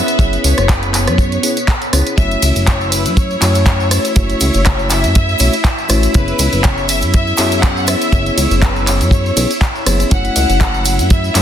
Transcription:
Already playing: tine electric piano B3 C#4 E4 G#4 C#5, string machine B3 B4, violin section E5
0.08 closed hi-hat, tambourine
0.19 analog synth bass F#1, tine electric piano B3 C#4 E4 G#4 C#5, kick, closed hi-hat, tambourine
0.33 closed hi-hat, tambourine
0.44 analog synth bass C#2, violin section C#5, open hi-hat, tambourine
0.58 analog synth bass F#1, cross-stick, closed hi-hat, tambourine
0.69 violin section B4, kick, clap, closed hi-hat, tambourine
0.83 closed hi-hat, tambourine
0.93 violin section C#5, clap, open hi-hat, tambourine
1.08 analog synth bass F#2, cross-stick, closed hi-hat, tambourine
1.18 kick, closed hi-hat, tambourine
1.32 closed hi-hat, tambourine
1.43 tine electric piano B3 C#4 E4 G#4 C#5, open hi-hat, tambourine
1.57 closed hi-hat, tambourine
1.68 kick, clap, closed hi-hat, tambourine
1.82 closed hi-hat, tambourine
1.93 analog synth bass C#2, tine electric piano B3 C#4 E4 G#4 C#5, cross-stick, open hi-hat, tambourine
2.07 closed hi-hat, tambourine
2.17 analog synth bass F#1, tine electric piano A3 C#4 E4 F#4 C#5, string machine E4 E5, violin section E5, kick, closed hi-hat, tambourine, shaker
2.31 closed hi-hat, tambourine
2.42 analog synth bass C#2, open hi-hat, ride, tambourine, shaker
2.56 analog synth bass F#1, closed hi-hat, tambourine, shaker
2.67 violin section C#5, kick, clap, closed hi-hat, tambourine, shaker
2.81 tambourine
2.92 violin section B4, open hi-hat, ride, tambourine, shaker
3.06 analog synth bass F#2, closed hi-hat, tambourine, shaker
3.17 violin section C#5, kick, closed hi-hat, tambourine, shaker
3.31 tambourine
3.40 analog synth bass F#2, tine electric piano A3 C#4 E4 F#4 C#5, clap, open hi-hat, ride, tambourine, shaker
3.55 closed hi-hat, tambourine, shaker
3.66 kick, clap, closed hi-hat, tambourine, shaker
3.80 tambourine
3.91 cross-stick, open hi-hat, ride, tambourine, shaker
4.05 closed hi-hat, tambourine, shaker
4.15 analog synth bass F#1, tine electric piano A3 C#4 E4 F#4 C#5, violin section C#5, kick, closed hi-hat, tambourine, shaker
4.30 closed hi-hat, tambourine
4.40 analog synth bass C#2, open hi-hat, ride, tambourine, shaker
4.53 analog synth bass F#1, closed hi-hat, tambourine, shaker
4.66 kick, clap, closed hi-hat, tambourine, shaker
4.79 tambourine
4.90 violin section E5, clap, open hi-hat, ride, tambourine, shaker
5.04 analog synth bass F#2, closed hi-hat, tambourine, shaker
5.15 kick, closed hi-hat, tambourine, shaker
5.29 tambourine
5.38 analog synth bass B1, tine electric piano A3 C#4 E4 F#4 C#5, open hi-hat, ride, tambourine, shaker
5.52 closed hi-hat, tambourine, shaker
5.64 kick, clap, closed hi-hat, tambourine, shaker
5.78 tambourine
5.89 analog synth bass A1, tine electric piano A3 C#4 E4 F#4 C#5, cross-stick, open hi-hat, ride, tambourine, shaker
6.03 closed hi-hat, tambourine, shaker
6.13 analog synth bass F#1, tine electric piano B3 C#4 E4 G#4 C#5, violin section B4, kick, closed hi-hat, tambourine, shaker
6.28 closed hi-hat, tambourine
6.39 analog synth bass C#2, open hi-hat, ride, tambourine, shaker
6.53 analog synth bass F#1, closed hi-hat, tambourine, shaker
6.63 violin section C#5, kick, clap, closed hi-hat, tambourine, shaker
6.78 tambourine
6.88 violin section E5, open hi-hat, ride, tambourine, shaker
7.01 analog synth bass F#2, closed hi-hat, tambourine, shaker
7.13 violin section E5, kick, closed hi-hat, tambourine, shaker
7.27 tambourine
7.37 analog synth bass F#2, tine electric piano B3 C#4 E4 G#4 C#5, clap, open hi-hat, ride, tambourine, shaker
7.52 closed hi-hat, tambourine, shaker
7.63 violin section F#5, kick, clap, closed hi-hat, tambourine, shaker
7.77 tambourine
7.87 violin section E5, cross-stick, open hi-hat, ride, tambourine, shaker
8.01 closed hi-hat, tambourine, shaker
8.12 analog synth bass F#1, tine electric piano B3 C#4 E4 G#4 C#5, kick, closed hi-hat, tambourine, shaker
8.26 closed hi-hat, tambourine
8.37 analog synth bass C#2, violin section C#5, open hi-hat, ride, tambourine, shaker
8.51 analog synth bass F#1, closed hi-hat, tambourine, shaker
8.62 violin section B4, kick, clap, closed hi-hat, tambourine, shaker
8.76 tambourine
8.87 violin section C#5, clap, open hi-hat, ride, tambourine, shaker
9.01 analog synth bass F#2, closed hi-hat, tambourine, shaker
9.11 kick, closed hi-hat, tambourine, shaker
9.26 tambourine
9.36 analog synth bass B1, tine electric piano B3 C#4 E4 G#4 C#5, open hi-hat, ride, tambourine, shaker
9.51 closed hi-hat, tambourine, shaker
9.61 kick, clap, closed hi-hat, shaker
9.75 tambourine
9.86 analog synth bass F#1, tine electric piano B3 C#4 E4 G#4 C#5, cross-stick, open hi-hat, ride, tambourine, shaker
10.00 closed hi-hat, tambourine, shaker
10.10 analog synth bass F#1, tine electric piano A3 C#4 E4 F#4 C#5, string machine E4 E5, violin section F#5, kick, closed hi-hat, tambourine, shaker
10.25 closed hi-hat, tambourine
10.36 analog synth bass C#2, open hi-hat, ride, tambourine, shaker
10.49 analog synth bass F#1, closed hi-hat, tambourine, shaker
10.61 kick, clap, closed hi-hat, tambourine, shaker
10.74 tambourine
10.85 open hi-hat, ride, tambourine, shaker
10.99 analog synth bass F#2, closed hi-hat, tambourine, shaker
11.10 violin section E5, kick, closed hi-hat, tambourine, shaker
11.24 tambourine
11.34 analog synth bass F#2, tine electric piano A3 C#4 E4 F#4 C#5, clap, open hi-hat, ride, tambourine, shaker

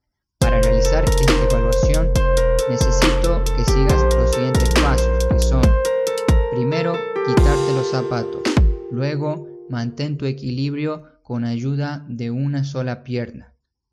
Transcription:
0.42 808-style bass F1, harp C5, closed hi-hat
0.63 harp A#4, closed hi-hat
0.85 harp A4, closed hi-hat
1.07 808-style bass F1, harp A#4, closed hi-hat
1.12 closed hi-hat
1.18 closed hi-hat
1.23 closed hi-hat
1.28 harp C5, snare, clap, closed hi-hat
1.50 harp C5, closed hi-hat
1.73 closed hi-hat
1.83 808-style bass F1
1.94 closed hi-hat
2.15 808-style bass F1, harp C5, closed hi-hat
2.37 808-style bass E1, harp A#4, closed hi-hat
2.59 harp A4, closed hi-hat
2.81 808-style bass F1, harp C5, closed hi-hat
3.02 snare, clap, closed hi-hat
3.24 harp A4, closed hi-hat
3.46 harp A4, closed hi-hat
3.68 808-style bass F1, harp G4, closed hi-hat
3.89 808-style bass A#1, harp C5, closed hi-hat
4.11 harp A#4, closed hi-hat
4.33 harp A4, closed hi-hat
4.55 808-style bass A#1, harp A#4, closed hi-hat
4.60 closed hi-hat
4.65 closed hi-hat
4.71 closed hi-hat
4.76 harp C5, snare, clap, closed hi-hat
4.98 harp C5, closed hi-hat
5.20 closed hi-hat
5.31 808-style bass A#1
5.42 closed hi-hat
5.63 harp C5, kick, closed hi-hat
5.85 harp A#4, closed hi-hat
6.07 harp A4, closed hi-hat
6.18 closed hi-hat
6.28 harp A#4, kick, closed hi-hat
6.72 harp A4
6.94 harp A4
7.16 harp G4
7.37 harp F4, kick, crash
8.46 snare
8.57 kick

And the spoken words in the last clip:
Para realizar esta evaluación necesito que sigas los siguientes pasos, que son primero quitarte los zapatos, luego mantén tu equilibrio con ayuda de una sola pierna.